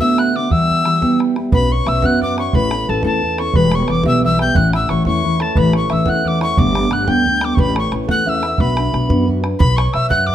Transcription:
Already playing: B4 D5
0.00 D2 A2 D3 A3 B3 F#4 E5 E6
0.18 F#5 F#6, bodhran
0.34 D3 A3 B3 F#4 D5 D6
0.49 E3 G3 B3 G4 E5 E6, bodhran
0.70 bodhran
0.84 E3 G3 B3 G4, bodhran
1.01 E3 G3 B3 G4, bodhran
1.20 bodhran
1.36 G3 B3 G4, bodhran
1.52 B1 B3 C#4 F#4 B4 B5, bodhran
1.70 C#4 F#4 B4 C#5 C#6
1.85 B1 B3 C#4 F#4 B4 E5 E6, bodhran
2.02 F#2 B3 C#4 F#4 B4 F#5 F#6, bodhran
2.21 C#4 F#4 B4 D5 D6, bodhran
2.37 C#4 F#4 B4 C#5 C#6, bodhran
2.53 A1 A2 A3 C#4 E4 A4 B4 B5, bodhran
2.71 C#4 A4, bodhran
2.88 A1 A3 C#4 E4 A4 A5
3.03 E2 A2 A3 C#4 E4 A4 A5, bodhran
3.22 A3 C#4 E4 A4, bodhran
3.37 C#4 E4 A4 C#5 C#6, bodhran
3.54 E1 E3 G3 B3 G4 B4 B5, bodhran
3.71 G3 B3 G4 C#5 C#6, bodhran
3.88 E1 E3 G3 B3 G4 D5 D6, bodhran
4.03 B1 E3 G3 B3 G4 E5, bodhran
4.08 E6
4.22 E3 G3 B3 G4 E5 E6, bodhran
4.39 G3 B3 G4 G5 G6, bodhran
4.54 A1 A2 E3 A3 C#4 E4 F#5 F#6, bodhran
4.73 A3 E4 E5 E6, bodhran
4.89 A1 E3 A3 C#4 E4 C#5 C#6, bodhran
5.05 E2 A2 E3 A3 C#4 E4 C#5 C#6, bodhran
5.23 E3 A3 C#4 E4 B4, bodhran
5.40 A3 C#4 E4 A4 A5, bodhran
5.55 A1 A2 E3 A3 C#4 E4 B4 B5, bodhran
5.73 A3 C#4 E4 C#5 C#6, bodhran
5.90 A1 E3 A3 C#4 E4 E5 E6, bodhran
6.06 E2 A2 E3 A3 C#4 E4 F#5 F#6, bodhran
6.24 E3 A3 C#4 E4 D5 D6, bodhran
6.41 A3 C#4 E4 C#5 C#6, bodhran
6.57 G1 G2 D3 G3 A3 B3 D4 D5 D6, bodhran
6.75 G3 A3 B3 D4, bodhran
6.90 G1 G3 A3 B3 D4 F#5 F#6, bodhran
7.08 D2 G2 D3 G3 A3 B3 D4 G5 G6, bodhran
7.26 G3 A3 B3 D4, bodhran
7.41 G3 A3 B3 D4 D5 D6, bodhran
7.55 A1 A2 A3 B4 C#6, bodhran
7.60 C#4 E4 A4 B5
7.76 A4 C#5 C#6, bodhran
7.92 A1 A3 C#4 E4 A4, bodhran
8.07 E2 A2 A3 C#4 E4 A4 F#5 F#6, bodhran
8.25 A3 C#4 E4 A4 E5 E6, bodhran
8.37 E5
8.41 C#4 E4 A4, bodhran
8.48 E5
8.57 B1 B3 D4 F#4 B4 B5, bodhran
8.75 D4 F#4 B4, bodhran
8.92 B1 B3 D4 F#4 B4, bodhran
9.09 F#2 B3 D4 F#4 B4, bodhran
9.25 B3 D4 F#4 B4, bodhran
9.41 D4 F#4 B4, bodhran
9.59 B1 B4 B5, bodhran
9.77 C#5 C#6, bodhran
9.93 B1 E5 E6, bodhran
10.10 F#2 F#5 F#6, bodhran
10.27 D5 D6, bodhran

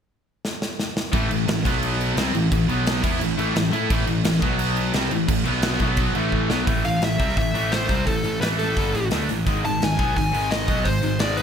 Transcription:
0.45 snare
0.62 snare
0.80 snare
0.97 snare
1.12 A1 A2 E3 A3, kick, crash
1.30 A1 A2 E3, crash
1.47 A1 A2 E3, snare, crash
1.64 B1 B2 F#3 B3, kick, crash
1.83 crash
2.01 crash
2.16 C2 C3 G3 C4, snare, crash
2.34 A1 A2 E3, crash
2.52 A1 A2 E3, kick, crash
2.68 B1 B2 F#3 B3, crash
2.87 snare, crash
3.03 E2 E3 B3 E4, kick, crash
3.20 A1 A2 E3, crash
3.37 A1 A2 E3 A3, crash
3.54 A1 A2 E3, snare, crash
3.71 A2 A3 E4 A4, crash
3.89 A1 A2 E3 A3, kick, crash
4.06 A1 A2 E3, crash
4.24 A1 A2 E3, snare, crash
4.40 B1 B2 F#3 B3, kick, crash
4.59 crash
4.77 crash
4.93 C2 C3 G3 C4, snare, crash
5.11 A1 A2 E3, crash
5.27 A1 A2 E3, kick, crash
5.44 B1 B2 F#3 B3, crash
5.62 snare, crash
5.79 B1 B2 F#3 B3, kick, crash
5.97 kick, crash
6.14 A1 A2 E3 A3, crash
6.32 kick
6.49 B1 B2 F#3 B3, snare
6.66 A1 A2 E3 A3, kick, open hi-hat
6.84 A1 A2 E3 F5, open hi-hat
7.01 A1 A2 E3 E5, snare, open hi-hat
7.19 C2 C3 G3 C4, kick, open hi-hat
7.29 snare
7.36 A1 A2 E3 E5, kick, open hi-hat
7.54 A1 A2 E3 A3, open hi-hat
7.72 C5, snare, open hi-hat
7.88 C2 C3 G3 C4, kick, open hi-hat
8.07 A1 A2 E3 A4, kick, open hi-hat
8.24 A1 A2 E3, open hi-hat
8.41 A1 A2 E3 A3 B4, snare, open hi-hat
8.59 A4, open hi-hat
8.76 G1 G2 D3 G3, kick, open hi-hat
8.94 A1 A2 E3, open hi-hat
9.11 D2 D3 A3 D4, snare, open hi-hat
9.28 A1 A2 E3, open hi-hat
9.46 G#1 G#2 D#3 G#3, kick, open hi-hat
9.64 G#1 G#2 D#3 A5, open hi-hat
9.80 G#1 G#2 D#3 G#5, snare, open hi-hat
9.97 B1 B2 F#3 B3, kick, open hi-hat
10.15 G#1 G#2 D#3 G#5, kick, open hi-hat
10.32 G#1 G#2 D#3 G#3, open hi-hat
10.51 D#5, snare, open hi-hat
10.67 B1 B2 F#3 B3, kick, open hi-hat
10.84 G#1 G#2 D#3 C5, kick, open hi-hat
11.02 G#1 G#2 D#3, open hi-hat
11.19 G#1 G#2 D#3 G#3 D5, snare, open hi-hat
11.30 snare
11.37 C5, open hi-hat

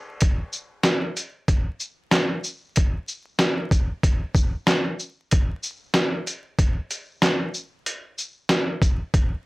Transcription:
0.21 kick, closed hi-hat
0.53 shaker
0.84 snare, clap, closed hi-hat
1.17 closed hi-hat, shaker
1.48 kick, closed hi-hat
1.80 shaker
2.12 snare, clap, closed hi-hat
2.44 shaker
2.76 kick, closed hi-hat
3.08 shaker
3.39 snare, clap, closed hi-hat
3.71 kick, closed hi-hat, shaker
4.03 kick, closed hi-hat
4.35 kick, shaker
4.67 snare, clap, closed hi-hat
4.99 shaker
5.31 kick, closed hi-hat
5.63 shaker
5.94 snare, clap, closed hi-hat
6.27 closed hi-hat, shaker
6.59 kick, closed hi-hat
6.91 closed hi-hat, shaker
7.22 snare, clap, closed hi-hat
7.54 shaker
7.86 closed hi-hat
8.18 shaker
8.49 snare, clap, closed hi-hat
8.82 kick, closed hi-hat, shaker
9.14 kick, closed hi-hat

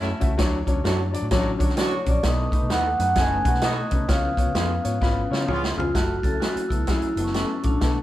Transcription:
Already playing: F#2 F#3 A3 C#4 E4
0.20 C#2 A3 C#4 F#4 E5, kick, closed hi-hat
0.38 D2 D3 F#3 D4 C#5, kick, snare, closed hi-hat
0.67 F#3 C#4 D4 C#5, kick, closed hi-hat
0.75 D2
0.84 F#2 F#3 C#4 D4 F#4 A4 C#5, snare, closed hi-hat
1.13 F#3 D4 D5, closed hi-hat
1.22 A2
1.31 A1 F#3 C#4 D4 F#4 C#5, kick, snare, closed hi-hat
1.58 D3 F#3 D4 F#4 C#5, kick, closed hi-hat
1.69 snare
1.76 F#3 C#4 D4 F#4 A4 C#5, snare, closed hi-hat
1.81 C#5 C#6
2.04 A#1 F#3 C#4 D4 C#5, kick, closed hi-hat
2.09 D5 D6
2.23 B1 D#3 A3 B3 D#4 B4 D#5 D#6, kick, snare, closed hi-hat
2.52 A3 D#4 B4, kick, closed hi-hat
2.62 B1
2.69 D#2 A3 B3 D#4 A4 B4 F#5 F#6, snare, closed hi-hat
2.99 F#2 A3 D#4 B4 F#5 F#6, closed hi-hat
3.15 F#1 A3 B3 C#4 D#4 F#4 B4 G#5 G#6, kick, snare, closed hi-hat
3.44 B2 A3 B3 D#4 F#4 B4 F#5 F#6, kick, closed hi-hat
3.54 snare
3.61 A3 B3 D#4 F#4 A4 B4 D#5 D#6, snare, closed hi-hat
3.91 C2 A3 C#4 D#4 B4, kick, closed hi-hat
4.09 C#2 F3 B3 C#4 F4 C#5 F5 F6, kick, snare, closed hi-hat
4.37 B3 F4 C#5, kick, closed hi-hat
4.47 C#2
4.54 F2 B3 F4 G#4 B4, snare, closed hi-hat
4.83 G#2 B3 F4 C#5, closed hi-hat
5.01 G#1 B3 C#4 F4 B4, kick, snare
5.30 C#3 B3 C#4 F4 C#5, snare
5.47 C#2 B3 C#4 F4 G#4 C#5, mid tom
5.51 F4
5.64 snare
5.76 C#2 B3 C#4 F4 G#4 F6, floor tom
5.94 F#1 F#3 A3 E4 F#4 A4 F#6, kick, snare, closed hi-hat
6.23 C#2 F#3 C#4 E4 A4 A6, kick, closed hi-hat
6.40 F#3 C#4 E4 F#4 G#4 A4 F#6, snare, closed hi-hat
6.56 muted fingered electric bass stroke, closed hi-hat
6.69 C#2 F#3 B3 E4 A4 E6, kick, closed hi-hat
6.86 F#3 C#4 E4 G#4 E6, kick, snare, closed hi-hat
6.91 E4
7.02 muted fingered electric bass stroke, closed hi-hat
7.16 F#1 F#3 B3 E4 A4, closed hi-hat
7.24 C#4 C#6, snare
7.34 F#3 B3 C#4 E4 A4 C#6, snare, closed hi-hat
7.63 A1 F#3 C#4 E4 A4 D6, kick, closed hi-hat
7.67 D4
7.73 A#1
7.80 B1 D3 A3 B3 A4, kick, snare, closed hi-hat

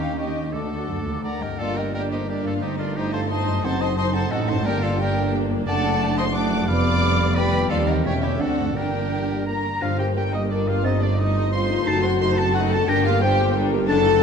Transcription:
Already playing: D#2 D#3 C#4 D#4 G4 C#5 D#5
0.00 F5 C#6
0.18 D#4 G4 C#5 D#5 C#6
0.27 G4
0.36 C#4
0.44 D#4
0.53 D2 D3 A3 D4 F#4 A4 D6
0.62 A3
0.70 A4
0.79 D5
0.88 F#2 A4
0.97 A5
1.05 D#2 D6
1.14 A5
1.22 D2 A4 A#4 D5 F#5 A#5
1.32 D5
1.40 C2 G2 G4 A4 A#4 D#5 G5
1.45 A#3
1.49 A3 G4
1.53 D4 D5
1.58 G1 G2 A#3 D4 F4 A4 D5 F5
1.76 G4 A#4 D#5 G5
1.93 A#3 D4 G4 A#4 D5 G5
2.10 D#4 G4 C5 D#5
2.27 A#3 D4 G4 A#4 D5
2.43 G2 F4 A4 D5 F5
2.48 C4
2.52 A4
2.57 D#5
2.61 G1 G2 A3 D#4 G4 C5 D#5
2.78 D4 F4 A#4 D5
2.96 A3 D#4 G4 C5 D#5
3.12 A4 C5 F5 A5
3.29 A3 D#4 C5 D#5 A5 C6
3.45 F#2
3.49 C4
3.54 A4
3.58 D#5
3.62 F#1 F#2 C4 D#4 A4 C5 F#5 A5
3.81 C5 D#5 A5 C6
3.96 C4 D#4 C5 D#5 A5 C6
4.13 A4 C5 F#5 A5
4.30 A1 A2 C4 D#4 F#4 A4 D#5 F#5
4.47 G2 A4 C5 F#5 A5
4.52 D4
4.56 A#4
4.61 G1 D5 G5
4.65 G1 G2 A#3 D4 G4 A#4 D5
4.81 F4 A4 D5 F5
4.99 A#3 D4 G4 A#4 D5 G5
5.49 F#2
5.54 D4
5.58 A4
5.63 F#1 D4 D5
5.67 F#1 F#2 A3 D4 A4 D5 F#5 A5
6.17 C5 D#5 A5 C6
6.34 A3 D4 D5 F#5 A5 D6
6.50 F2
6.55 D4
6.59 G4
6.64 B4
6.68 F1 F2 G3 B3 D5 F5 B5 D6
7.36 G3 B3 B4 D5 G5 B5
7.52 D#3
7.56 C4
7.61 G4
7.69 D#2 G3 C4 F4 A4 D5 F5
7.86 E3 G4 A#4 D#5 G5
7.91 C#4
7.95 E4
8.00 A4
8.04 E1 E2 A3 C#4 G4 C#5 E5 G5
8.22 D3 A3 E4 G4 C#5 E5
8.26 C4
8.31 D#4
8.35 D2 C4 D4 A4 D5
8.39 D2 C4 D4 F#4 A4 F#5
8.57 G2
8.62 A#3
8.66 D4
8.71 G1 D4 G4 D5
8.75 G1 G2 A#3 G4 A#4 G5
9.46 A#4 A#5
9.81 G1 G2 G3 D4 F4 C5 F5 A#6
9.91 A#3
9.99 A#3 D4 G4 G5
10.07 G4
10.15 G3 D4 G4 A#4 G5
10.24 D5
10.32 A#3 D#4 G4 D#5 G5
10.41 D5
10.49 G3 D4 A#4 D5
10.58 G4
10.66 A#3 D4 F4 G4 F5
10.76 A#3
10.84 G2 G3 C4 D#4 C5 D#5 A6
10.92 A3
11.01 A3 D4 D#4 D5
11.09 C5
11.18 G3 C4 D#4 A4 D#5
11.27 D#5
11.36 A3 D#4 C6
11.52 G3 C4 F4 A4 C5 C6
11.69 A3 D#4
11.77 A3
11.86 F#1 F#2 A3 D#4 F#4 A4 A5 C7
11.95 A3
12.02 C4 D#4 F#4 C5 C6
12.11 C5
12.20 A3 D#4 A4 C5 C6
12.28 D#5
12.36 C4 F#4 A4 A5 C6
12.45 D#5
12.53 A3 D#4 F#4 A4 F#5
12.62 C5
12.71 C4 D#4 F#4 A4 A5
12.79 A3
12.87 G1 G2 G3 D4 G4 A#4 G5 A#6
12.97 A#3
13.05 A#3 D4 F4 G4 F5
13.13 D5
13.21 G3 D4 G4 A#4 C5 G5
13.29 D5
13.38 A#3 G4 D6
13.46 D5
13.55 G3 D4 A#4
13.63 D5
13.72 A#3 D4 G4
13.81 A#3
13.88 F#1 F#2 F#3 D4 A4 A5 A6
13.98 A3
14.05 A3 D4 F#4
14.14 D5

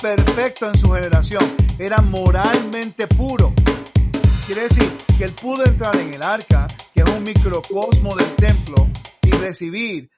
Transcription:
0.00 closed hi-hat
0.18 kick, snare, closed hi-hat
0.28 snare, clap, closed hi-hat
0.46 closed hi-hat
0.56 closed hi-hat
0.74 kick, closed hi-hat
0.85 kick, closed hi-hat
1.03 closed hi-hat
1.13 kick, closed hi-hat
1.31 closed hi-hat
1.41 snare, clap, closed hi-hat
1.59 kick, closed hi-hat
1.69 closed hi-hat
1.87 closed hi-hat
1.98 kick, closed hi-hat
2.16 closed hi-hat
2.26 kick, closed hi-hat
2.44 snare, closed hi-hat
2.54 snare, clap, closed hi-hat
2.73 closed hi-hat
2.82 closed hi-hat
3.01 closed hi-hat
3.11 kick, closed hi-hat
3.29 closed hi-hat
3.39 kick, closed hi-hat
3.58 kick, closed hi-hat
3.67 snare, clap, closed hi-hat
3.86 closed hi-hat
3.95 kick, closed hi-hat
4.14 snare, closed hi-hat
4.24 kick, closed hi-hat, crash
4.42 closed hi-hat
4.52 closed hi-hat
4.71 kick, closed hi-hat
4.80 snare, clap, closed hi-hat
4.99 closed hi-hat
5.09 kick, open hi-hat
5.27 closed hi-hat
5.37 closed hi-hat
5.56 closed hi-hat
5.66 kick, closed hi-hat
5.84 closed hi-hat
5.93 snare, clap, closed hi-hat
6.13 closed hi-hat
6.22 open hi-hat
6.41 closed hi-hat
6.51 kick, closed hi-hat
6.69 closed hi-hat
6.79 closed hi-hat
6.97 kick, closed hi-hat
7.07 snare, clap, closed hi-hat
7.26 closed hi-hat
7.35 kick, open hi-hat
7.54 closed hi-hat
7.64 closed hi-hat
7.82 closed hi-hat
7.92 kick, closed hi-hat
8.10 closed hi-hat
8.20 snare, clap, closed hi-hat
8.38 kick, closed hi-hat
8.48 kick, open hi-hat
8.66 closed hi-hat
8.76 kick, closed hi-hat
8.95 closed hi-hat
9.05 closed hi-hat
9.23 kick, closed hi-hat
9.33 snare, clap, closed hi-hat

